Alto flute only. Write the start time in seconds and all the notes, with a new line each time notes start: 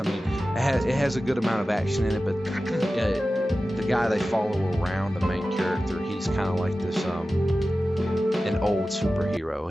1.81 G4
2.15 A4
2.71 B4
2.84 D5
3.19 C5
3.53 A4
7.32 G4
7.67 A4
8.35 E5
9.05 D5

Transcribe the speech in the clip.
I mean, it has it has a good amount of action in it, but uh, the guy they follow around, the main character, he's kind of like this. Um, an old superhero.